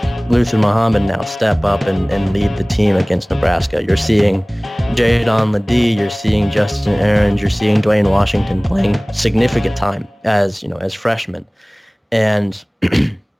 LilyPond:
<<
  \new Staff \with { instrumentName = "Overdriven electric guitar" } { \time 4/4 \key bes \dorian \tempo 4 = 101 <aes' des'' f''>16 r8 <aes' des'' f''>16 r8 <aes' des'' f''>16 r16 <aes' des'' f''>16 r8 <aes' des'' f''>16 <aes' des'' f''>16 r16 <aes' des'' f''>16 r16 | <aes' des'' f''>16 r8 <aes' des'' g''>16 r8 <aes' des'' f''>16 r8. <aes' des'' f''>16 r4 <aes' des'' g''>16 | <aes' des'' f''>16 r8 <aes' des'' f''>16 r8 <aes' des'' f''>16 r16 <aes' des'' f''>16 r8 <aes' des'' f''>16 <aes' des'' f''>16 r16 <aes' des'' f''>16 r16 | <aes' des'' f''>16 r8 <aes' des'' g''>16 r8 <aes' des'' f''>16 r16 <aes' des'' g''>16 r8 <aes' des'' f''>16 r8. <aes' des'' g''>16 |
<aes' des'' f''>16 r2. r8. | }
  \new Staff \with { instrumentName = "Fingered electric bass" } { \clef bass \time 4/4 \key bes \dorian bes,,8 bes,,16 r8. des,16 r8. ees,8 r16 des,16 aes,,16 a,,16 | bes,,8 bes,,16 r8. des,16 r8. ees,8 f,16 r16 a,,16 r16 | bes,,8 bes,,16 r8. des,16 r8. ees,8 r16 des,16 aes,,16 a,,16 | bes,,8 bes,,16 r8. des,16 r16 bes,16 bes,,16 r16 bes,,16 r16 aes,,16 bes,,16 a,,16 |
bes,,8 r2. r8 | }
  \new DrumStaff \with { instrumentName = "Drums" } \drummode { \time 4/4 <hh bd>16 hh16 <hh bd>16 hh16 <hh sn>16 hh16 hh16 hh16 <hh sn>16 hh16 <hh bd>16 hh16 <hh sn>16 hh16 hho16 <hh sn>16 | <hh bd>16 hh16 <hh bd>16 hh16 <hh sn>16 hh16 hh16 <hh bd>16 <hh bd sn>16 hh16 <hh bd>16 hh16 <hh sn>16 hh16 hho16 <hh sn>16 | <hh bd>16 hh16 <hh bd>16 hh16 <hh sn>16 hh16 hh16 hh16 <hh sn>16 hh16 <hh bd>16 hh16 <hh sn>16 hh16 hho16 <hh sn>16 | <hh bd>16 hh16 <hh bd>16 hh16 <hh sn>16 hh16 hh16 <hh bd>16 <hh bd sn>16 hh16 <hh bd>16 hh16 <hh sn>16 hh16 hho16 <hh sn>16 |
<hho sn>4 r4 r4 r4 | }
>>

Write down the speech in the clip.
Luther Muhammad now step up and, and lead the team against Nebraska. You're seeing Jaedon LeDee, you're seeing Justin Ahrens, you're seeing Dwayne Washington playing significant time as you know as freshmen, and